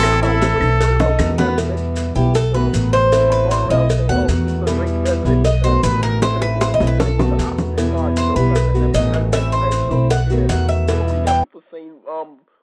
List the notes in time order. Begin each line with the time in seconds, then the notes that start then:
Already playing: A1 C4 E4 A4
0.03 E3 A3 C4 E4, cowbell, claves, maracas
0.22 A3 C4 E4 A4, maracas
0.41 E3 A3 C4 E4 A4, cowbell, high bongo, maracas
0.61 B1, claves, maracas
0.80 muted steel-string acoustic guitar stroke, cowbell, maracas
1.00 D#4, low bongo, maracas
1.19 E2 D#3 A3 B3 F#4, cowbell, low bongo, claves, maracas
1.38 D#3 A3 B3 F#4, low bongo, maracas
1.57 B2 E3 G3 B3 E4, cowbell, maracas
1.77 maracas
1.96 cowbell, maracas
2.15 B1 E3 G3 B3 E4 G4, maracas
2.35 A4, muted steel-string acoustic guitar stroke, cowbell, maracas
2.54 D#3 A3 B3 F#4 B4, maracas
2.73 A1 D#3 A3 B3 F#4, cowbell, maracas
2.93 C5, cowbell, maracas
3.12 E3 A3 C4 E4, cowbell, maracas
3.32 B4, maracas
3.51 C5, cowbell, maracas
3.70 B1 A3 C4 E4 D#5, maracas
3.90 muted steel-string acoustic guitar stroke, cowbell, maracas
4.09 D#2 D#3 A3 B3 F#4 F#5, maracas
4.28 E2 D#3 A3 B3 F#4, cowbell, maracas
4.48 maracas
4.67 B2 E3 G3 B3 E4, cowbell, maracas
4.87 maracas
5.06 cowbell, maracas
5.25 B1 E3 G3 B3 E4, maracas
5.45 D#5, muted steel-string acoustic guitar stroke, cowbell, maracas
5.64 D#3 A3 B3 F#4 C5, maracas
5.83 A1 D#3 A3 B3 F#4 B4, cowbell, maracas
6.03 A#4, cowbell, maracas
6.22 E3 A3 C4 E4 C5, cowbell, high bongo, maracas
6.42 B4, high bongo, maracas
6.61 C5, cowbell, high bongo, maracas
6.74 D#5
6.80 B1 A3 C4 E4, high bongo, maracas
6.87 B4
7.00 A4, muted steel-string acoustic guitar stroke, cowbell, low bongo, maracas
7.19 D#3 A3 B3 F#4, low bongo, maracas
7.39 E2 D#3 A3 B3 F#4, cowbell, maracas
7.58 low bongo, maracas
7.77 B2 E3 G3 B3 E4, cowbell, maracas
7.97 maracas
8.16 C5, cowbell, maracas
8.36 B1 E3 G3 B3 E4 B4, maracas
8.55 muted steel-string acoustic guitar stroke, cowbell, maracas
8.74 D#3 A3 B3 F#4, maracas
8.94 A1 D#3 A3 B3 F#4 D#5, cowbell, maracas
9.13 cowbell, maracas
9.32 E3 A3 C4 E4 E5, cowbell, maracas
9.52 C5, maracas
9.71 cowbell, maracas
9.91 B1 A3 C4 E4, maracas
10.10 F#5, muted steel-string acoustic guitar stroke, cowbell, maracas
10.30 D#3 A3 B3 F#4, maracas
10.49 E2 D#3 A3 B3 F#4 F#5, cowbell, maracas
10.69 E5, maracas
10.88 B2 E3 G3 B3 E4, cowbell, maracas
11.08 maracas
11.27 G5, cowbell, maracas